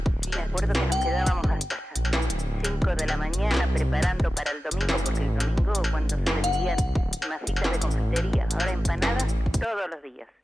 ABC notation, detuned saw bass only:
X:1
M:4/4
L:1/8
Q:"Swing 16ths" 1/4=174
K:Gm
V:1 name="Detuned saw bass" clef=bass
D,,,3 B,,, C,,3 D,,, | G,,, z2 B,,,2 D,,,3- | D,,,3 B,,, C,,3 D,,, | D,,, z2 ^F,,,2 A,,,3- |
A,,,3 ^F,,, F,,,3 C,, | D,,, z2 ^F,,,2 A,,,3- | A,,,3 ^F,,,2 A,,,2 C,, |]